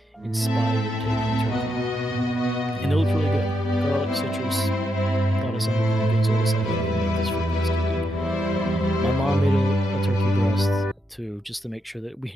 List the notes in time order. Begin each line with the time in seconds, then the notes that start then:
0.19 A2
0.40 C4 A4 E5
0.84 A2
1.06 C4 A4 E5
1.50 B2 B3 F#4 D#5
1.71 B3 F#4 D#5
2.15 B2
2.35 B3 F#4 D#5
2.79 G2
2.99 B3 G4 D5
3.44 G2
3.65 B3 G4 D5
4.06 G2 C4 E4 C5
4.27 E4 C5
4.32 C4
4.73 G2
4.93 C4 E4 C5
5.37 A2
5.57 A3 E4 C5
6.01 A2
6.22 A3 E4 C5
6.64 E2 G3 E4 B4
6.87 G3 E4 B4
7.30 E2
7.50 G3 E4 B4
7.94 E2
8.16 G3 E4 C5
8.59 E2
8.80 G3 E4 C5
9.25 G2 G3 D4 B4
9.46 G3 D4 B4
9.91 G2
10.11 G3 D4 B4
10.40 G2
10.44 B3
10.49 D4
10.53 G4
10.59 B4 D5